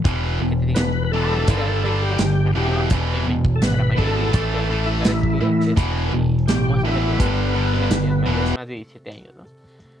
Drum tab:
HH |x---x---x---x---|x---x---x---x---|x---x---x---x---|
SD |----o-------o---|----o-------o--o|----o-------o--o|
BD |o-------o-------|o--o--o-o----o--|o-------o-------|